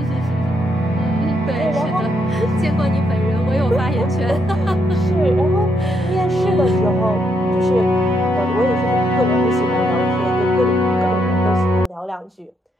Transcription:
0.00 11.27 F#2 medium
0.00 11.85 F#2 medium
0.00 11.26 B2 medium
0.00 11.28 E3 medium
0.00 11.85 F#3 medium
0.00 6.44 A3 medium
6.18 11.85 B3 medium
11.29 11.85 F#2 medium

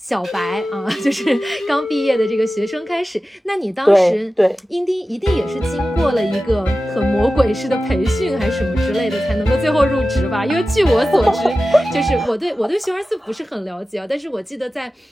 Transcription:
0.25 0.35 C5 medium
0.33 0.88 A4 medium
0.89 0.95 A4 soft
0.94 1.15 G4 medium
1.16 1.60 G4 medium
1.58 2.96 A4 medium
5.26 6.63 E2 medium
5.26 5.60 E4 medium
5.26 5.61 G#4 medium
5.26 5.64 G#4 medium
5.26 5.60 B4 medium
5.26 5.60 E5 medium
5.26 5.61 G#5 medium
5.26 bombo low medium
5.61 5.96 E3 soft
5.61 5.79 E4 medium
5.61 5.78 B4 soft
5.61 5.97 B4 medium
5.61 5.79 E5 soft
5.61 5.77 G#5 medium
5.61 bombo low soft
5.79 5.95 E4 soft
5.79 5.95 B4 soft
5.79 5.96 G#5 soft
5.79 bombo low soft
5.96 6.31 G#3 soft
5.96 6.30 E4 soft
5.96 6.30 B4 soft
5.96 6.17 B4 medium
5.96 6.29 E5 soft
5.96 6.31 G#5 medium
5.96 bombo low medium
6.15 6.32 E5 medium
6.31 6.66 E3 soft
6.31 6.49 E4 medium
6.31 6.48 B4 medium
6.31 6.40 D5 medium
6.31 6.48 E5 soft
6.31 6.47 G#5 medium
6.49 6.65 E4 soft
6.49 6.66 B4 soft
6.49 6.66 G#5 soft
6.49 bombo low medium
6.65 8.02 C3 medium
6.65 7.00 E4 medium
6.65 7.01 G4 medium
6.65 7.01 C5 medium
6.65 7.68 C5 medium
6.65 6.99 E5 medium
6.65 7.01 G5 medium
6.65 bombo low medium
7.01 7.35 C4 soft
7.01 7.19 E4 soft
7.01 7.18 C5 medium
7.01 7.18 E5 medium
7.01 7.17 G5 medium
7.01 bombo low soft
7.18 7.36 E4 soft
7.18 7.36 C5 soft
7.18 7.36 G5 soft
7.18 bombo low soft
7.35 7.69 E4 soft
7.35 7.70 E4 soft
7.35 7.70 C5 medium
7.35 7.70 E5 medium
7.35 7.71 G5 medium
7.35 bombo low medium
7.71 8.05 C4 soft
7.71 7.88 E4 medium
7.71 7.88 C5 medium
7.71 7.88 E5 medium
7.71 7.87 G5 medium
7.88 8.07 E4 soft
7.88 8.05 C5 soft
7.88 8.06 G5 soft
7.88 bombo low medium
8.05 9.41 F2 medium
8.05 8.40 A4 medium
8.05 8.41 A4 medium
8.05 8.40 C5 medium
8.05 8.41 F5 medium
8.05 bombo low medium
8.39 8.74 A3 soft
8.39 8.58 A4 soft
8.39 8.75 C5 medium
8.39 8.58 C5 medium
8.39 8.57 F5 medium
8.39 bombo low soft
8.58 8.75 C5 soft
8.58 8.75 F5 soft
8.58 bombo low soft
8.74 9.08 C4 soft
8.74 9.10 A4 soft
8.74 9.10 C5 medium
8.74 8.92 C5 medium
8.74 9.11 F5 medium
8.74 bombo low medium
8.93 9.11 E5 medium
9.10 9.44 A3 soft
9.10 9.28 A4 soft
9.10 9.28 C5 medium
9.10 9.45 D5 medium
9.10 9.27 F5 medium
9.28 9.44 C5 soft
9.28 9.45 F5 soft
9.28 bombo low medium
9.45 10.81 A2 medium
9.45 9.79 E4 medium
9.45 9.80 A4 medium
9.45 10.46 C5 medium
9.45 9.80 C5 medium
9.45 9.79 E5 medium
9.45 9.80 A5 medium
9.45 bombo low medium
9.80 10.14 A3 soft
9.80 9.98 E4 medium
9.80 9.97 A4 medium
9.80 9.98 E5 soft
9.80 9.96 A5 medium
9.80 bombo low soft
9.98 10.15 E4 soft
9.98 10.15 A4 soft
9.98 10.15 A5 soft
9.98 bombo low soft
10.15 10.49 C4 soft
10.15 10.51 E4 soft
10.15 10.51 A4 medium
10.15 10.50 E5 medium
10.15 10.51 A5 medium
10.15 bombo low medium
10.50 10.84 A3 soft
10.50 10.68 E4 medium
10.50 10.68 A4 medium
10.50 10.68 E5 medium
10.50 10.67 A5 medium
10.50 bombo rim soft
10.68 10.85 E4 soft
10.68 10.86 A4 soft
10.68 10.85 A5 soft
10.68 bombo low medium
10.85 12.21 E2 medium
10.85 11.20 E4 medium
10.85 11.20 G#4 medium
10.85 11.20 B4 medium
10.85 11.24 D5 medium
10.85 11.19 E5 medium
10.85 11.21 G#5 medium
10.85 bombo low medium
11.20 11.54 E3 soft
11.20 11.38 E4 medium
11.20 11.38 B4 medium
11.20 11.37 E5 soft
11.20 11.48 E5 medium
11.20 11.37 G#5 medium
11.20 bombo low soft
11.38 11.55 E4 soft
11.38 11.56 B4 soft
11.38 11.55 G#5 soft
11.49 11.59 G5 medium
11.55 11.89 G#3 soft
11.55 11.89 E4 soft
11.55 11.90 B4 soft
11.55 11.89 E5 soft
11.55 11.83 E5 medium
11.55 11.90 G#5 soft
11.55 bombo low medium
11.84 11.95 G#5 medium
11.90 12.24 E3 soft
11.90 12.07 E4 medium
11.90 12.07 B4 medium
11.90 12.07 E5 medium
11.90 12.26 G5 medium
11.90 12.06 G#5 medium
12.07 12.24 E4 soft
12.07 12.25 B4 soft
12.07 12.25 G#5 soft
12.07 bombo low medium

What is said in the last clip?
小白啊， 就是刚毕业的这个学生开始。那你当时对英丁一定也是经过了一个很魔鬼式的培训还是什么之类的，才能够最后入职吧？因为据我所知，就是我对我对学而思不是很了解啊，但是我记得在。